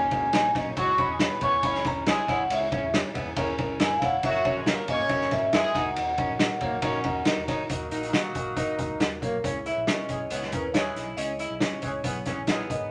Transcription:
Already playing: C#4 G#5
0.11 C#2 A#3 D#4 F#4 G#4, kick, ride
0.33 A#1 A#3 D#4 F#4 C#5 G#5, snare, ride
0.55 B1 A#3 C#4 D#4 F#4 C#5 D#5, kick, snare, ride
0.77 C#2 F#3 C#4 E4 F#4 G#4 C#5 C#6, kick, ride
0.98 C#4 E4 G#4 D#5 B5, kick, ride
1.09 E2 G#3 G#4
1.20 B3 C#4 E4 G#4 B4 C#5, snare, ride
1.41 C#2 B3 C#4 E4 G#4 C#5 E5 C#6, kick, ride
1.52 D#2
1.63 C#2 C#4 E4 G#4 C#5 B5, kick, ride
1.75 snare
1.84 D#2 C#4 E4 G#4 C#5 A#5, kick, snare, ride
2.06 C#2 G#3 C#4 E4 G#4 C#5 G#5, snare, ride
2.28 A#1 C#4 E4 G#4 C#5 F#5, kick, snare, ride
2.39 B1
2.50 C#2 C#4 E4 G#4 C#5 E5, ride
2.72 C#4 E4 G#4 C#5, kick, ride
2.83 E2
2.94 C#4 E4 G#4 C#5, snare, ride
3.15 C#2 B3 C#4 E4 G#4 E5, kick, ride
3.27 E2
3.36 D#2 C#4 E4 G#4 A#4, kick, ride
3.58 C#2 C#4 E4 G#4 A#4, kick, ride
3.80 F#1 C#4 E4 A#4 G#5, snare, ride
3.98 E1 E4 F5, kick, snare, ride
4.03 C#4 E4 G#4 C#5 F#5
4.23 F#1 F#3 C#4 F#4 A#4 C#5 E5, kick, ride
4.45 C#4 F#4 A#4 C#5, kick, ride
4.56 A#1 G#3 G#4
4.66 A#3 C#4 F#4 A#4 C#5, snare, ride
4.88 F#1 A#3 C#4 F#4 A#4 C#5 D#5, kick, ride
4.99 G#1
5.09 F#1 C#4 F#4 A#4 E5, kick, ride
5.21 snare
5.31 G#1 C#4 F#4 A#4 C#5 E5, kick, snare, ride
5.53 F#1 G#3 C#4 E4 F#4 G#4 A#4, snare, ride
5.75 D#2 D#4 F#4 A#4 D#5 F#5, kick, snare, ride
5.86 C#2
5.96 D#2, ride
6.18 C#4 D#4 F#4 A#4 D#5, kick, ride
6.29 A#1
6.39 D#4 F#4 A#4 D#5, snare, ride
6.61 C#2 A#3 D#4 F#4 A#4 C#5, kick, ride
6.72 B1
6.82 A#1 C#4 D#4 F#4 A#4 C#5, kick, ride
7.04 D#2 D#4 F#4 A#4 D#5 A#5, kick, ride
7.25 D#4 F#4 A#4 D#5 F#5, snare, ride
7.37 D#2
7.48 D#3 D#4 F#4 A#4 C#5, kick, snare, ride
7.70 D#2 F#3 A#3 D#4 F#4 A#4 D#5, kick, closed hi-hat
7.91 A#1 D#4 F#4 A#4 D#5, closed hi-hat
8.03 closed hi-hat
8.12 D#3 F#4 A#4 D#5, snare, closed hi-hat
8.34 A#1 F#4 A#4 D#5, kick, closed hi-hat
8.56 D#4 F#4 A#4 D#5, kick, closed hi-hat
8.78 D#2 F#4 A#4 D#5, kick, closed hi-hat
8.89 C#2
9.00 D#2 F#4 A#4 D#5, snare, closed hi-hat
9.22 B1 A#3 F#4 A#4 C#5, kick, closed hi-hat
9.44 C#2 C#4 E4 G#4 C#5, kick, closed hi-hat
9.65 E4 G#4 B4 E5, closed hi-hat
9.77 A#1
9.87 C#4 E4 G#4 A#4 D#5, snare, closed hi-hat
9.98 muted fingered electric bass stroke
10.09 B1 E3 G#3 C#4 E4 G#4 C#5, kick, closed hi-hat
10.30 C#2 E3 G#3 B3 C#4 E4 G#4 C#5 E5, closed hi-hat
10.42 snare
10.52 D#2 E3 G#3 C#4 E4 G#4 A#4 B4, kick, closed hi-hat
10.73 E3 G#3 C#4 E4 G#4 C#5, snare, closed hi-hat
10.96 B1 E4 G#4 D#5, snare, closed hi-hat
11.17 C#2 C#4 E4 G#4 C#5 D#5, closed hi-hat
11.39 E4 G#4 D#5, closed hi-hat
11.50 B1
11.60 C#4 E4 G#4 C#5, snare, closed hi-hat
11.71 muted fingered electric bass stroke
11.82 C#2 E3 G#3 C#4 E4 G#4 C#5, kick, closed hi-hat
12.04 B1 E3 G#3 B3 C#4 E4 G#4 B4, kick, closed hi-hat
12.25 E3 G#3 C#4 E4 G#4 C#5, kick, snare, closed hi-hat
12.37 A#1
12.47 D#3 G#3 B3 E4 G#4 E5, snare, closed hi-hat
12.69 G#1 D#4 G#4 A#4 D#5, kick, closed hi-hat
12.74 B4

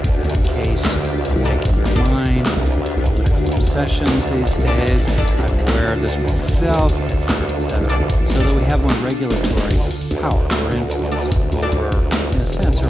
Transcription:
Already playing: D3 D4 F4 G4
0.04 D2, kick, closed hi-hat
0.24 D2, closed hi-hat
0.30 closed hi-hat
0.35 kick, closed hi-hat
0.44 D2, closed hi-hat
0.65 kick, closed hi-hat
0.85 D2, snare, clap, closed hi-hat
0.95 D2
1.05 closed hi-hat
1.25 closed hi-hat
1.36 C2
1.45 D4 A4 D5, closed hi-hat
1.56 D2
1.65 kick, closed hi-hat
1.76 A1
1.85 snare, closed hi-hat
1.91 closed hi-hat
1.96 D4 A4 D5, kick, closed hi-hat
2.06 closed hi-hat
2.26 kick, closed hi-hat
2.36 D2
2.46 snare, clap, closed hi-hat
2.56 C2
2.66 closed hi-hat
2.76 D2
2.86 closed hi-hat
2.97 C2
3.06 kick, closed hi-hat
3.17 closed hi-hat
3.26 D2 A4, kick, closed hi-hat
3.46 D2, closed hi-hat
3.52 closed hi-hat
3.57 kick, closed hi-hat
3.67 D2, closed hi-hat
3.87 kick, closed hi-hat
4.07 D2, snare, clap, closed hi-hat
4.17 D2
4.27 closed hi-hat
4.47 closed hi-hat
4.58 C2
4.67 D4 A4 D5, closed hi-hat
4.78 D2
4.87 kick, closed hi-hat
4.98 A1
5.08 snare, closed hi-hat
5.13 closed hi-hat
5.18 D4 A4 D5, kick, closed hi-hat
5.28 closed hi-hat
5.38 C2
5.48 kick, closed hi-hat
5.68 snare, clap, closed hi-hat
5.79 D2
5.88 closed hi-hat
6.08 closed hi-hat
6.28 kick, closed hi-hat
6.39 D2
6.49 D2, kick, closed hi-hat
6.69 D2, closed hi-hat
6.74 closed hi-hat
6.79 kick, closed hi-hat
6.89 D2, closed hi-hat
7.09 kick, closed hi-hat
7.29 D2, snare, clap, closed hi-hat
7.40 D2
7.49 closed hi-hat
7.69 closed hi-hat
7.80 C2
7.89 D4 A4 D5, closed hi-hat
8.00 D2
8.10 kick, closed hi-hat
8.20 A1
8.30 snare, closed hi-hat
8.35 closed hi-hat
8.40 D4 A4 D5, kick, closed hi-hat
8.50 closed hi-hat
8.60 C2
8.70 kick, closed hi-hat
8.90 snare, clap, closed hi-hat
9.10 closed hi-hat
9.30 F1, snare, closed hi-hat
9.44 snare
9.51 E1, kick, closed hi-hat
9.57 snare, closed hi-hat
9.71 D2 D3 D4 F4 A4, kick, closed hi-hat, crash
9.91 closed hi-hat
10.01 closed hi-hat
10.11 D2, closed hi-hat
10.31 kick, closed hi-hat
10.51 snare, clap, closed hi-hat
10.71 D2, closed hi-hat
10.91 closed hi-hat
11.12 D4 A4 D5, closed hi-hat
11.22 closed hi-hat
11.32 D2, kick, closed hi-hat
11.52 D2, closed hi-hat
11.62 D4 A4 D5, closed hi-hat
11.72 D2, closed hi-hat
11.92 kick, closed hi-hat
12.12 snare, clap, closed hi-hat
12.32 E1, kick, closed hi-hat
12.53 closed hi-hat
12.63 C2, kick
12.73 closed hi-hat
12.83 closed hi-hat

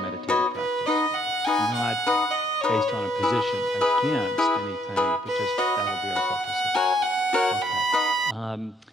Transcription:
Already playing: B3 D#4 C#5
0.28 F#4 B4 C#5 D#5
0.56 B4
0.86 D#4 B4 D#5 F#5
1.14 F#5
1.45 D#4 B4 D#5 F#5 G#5
1.74 F#5
2.06 D#4 B4 D#5 F#5
2.31 D#5
2.61 D#4 B4 C#5 D#5 F#5
2.88 B4
3.23 E4 G#4 B4 E5
3.81 E4 G#4 B4 E5
4.38 E4 G#4 B4 E5
4.96 E4 G#4 B4 E5
5.27 B4
5.58 F#4 B4 C#5 D#5 F#5
5.86 F#5
6.15 F#4 B4 C#5 F#5
6.45 F#5
6.74 F#4 A#4 C#5 F#5 G#5
7.02 F#5
7.33 F#4 A#4 C#5 F#5
7.61 B5
7.92 D#4 B4 D#5 F#5

